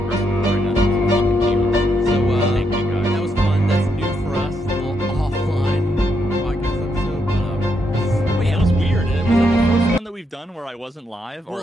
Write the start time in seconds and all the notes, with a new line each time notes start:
Already playing: G1 A#3 F4 A#4 A#5 D#7
0.11 G1 G2 G3 F4 D5 A#5
0.43 G3 F4 D5 A#5
0.76 G1 G2 F4 D5 A#5, taiko
1.08 G3 F4 D5 A#5
1.25 taiko
1.41 G1 G2 G3 F4 D5 A#5, taiko low
1.57 taiko low
1.73 G2 F4 D5 A#5 A6, taiko
2.06 G1 G2 F4 D5 A#5, taiko
2.23 taiko low
2.39 G3 F4 D5 A#5
2.56 taiko
2.71 G1 G2 G3 F4 D5 A#5
3.04 G3 F4 D5 A#5
3.37 G1 G2 C4 F4 C5 A5, taiko
3.67 G2 G3 F4 C5 A5
3.87 G2, taiko
3.97 G2
4.02 G1 G2 G3 F4 C5 A5, taiko low
4.12 G2
4.19 G2, taiko low
4.28 G2
4.34 G2 F4 C5 A5, taiko
4.42 G2
4.50 G2
4.57 G2
4.65 G1 G2 F4 C5 A5, taiko
4.80 G2
4.84 G2, taiko low
4.94 G2
5.00 G3 F4 C5 A5
5.10 G2
5.17 G2, taiko
5.25 G2
5.33 G1 G2 G3 F4 A#4 C5 A5
5.40 G2
5.48 G2
5.55 G2
5.62 G2 G3 F4 A5
5.67 C5
5.71 G2
5.78 G2
5.85 G2
5.92 G2
5.98 G1 G2 F4 C5 A5, taiko, swell
6.07 G2
6.15 G2
6.22 G2
6.30 G2 G3 F4 C5 A5
6.38 G2
6.45 G2, taiko
6.53 G2
6.60 G1 G2 F4, taiko low
6.64 G2 G3 C5 A5
6.74 G2
6.80 G2, taiko low
6.89 G2
6.95 G2 F4 C5 A5, taiko
7.04 G2
7.12 G2
7.19 G2
7.27 G1 G2 F4 C5 A5 C6, taiko
7.34 G2
7.42 G2, taiko low
7.50 G2
7.57 G2 F4
7.62 G2 G3 C5 A5
7.73 G2
7.78 G2, taiko
7.87 G2
7.94 G1 G2 G3 F4 C5 A5, taiko mid
8.02 G2
8.09 G2, taiko mid
8.17 G2
8.25 G2 G3 F4 C5 A5, taiko low-mid
8.32 G2
8.40 G2
8.44 G2, taiko low
8.58 F2 C3 C5 G#5, taiko, impact
8.92 F2, taiko mid
9.09 taiko
9.23 F2 G3 A#3, taiko mid
9.58 F2, taiko
9.89 F2 G#3 C4 C5 C#7, taiko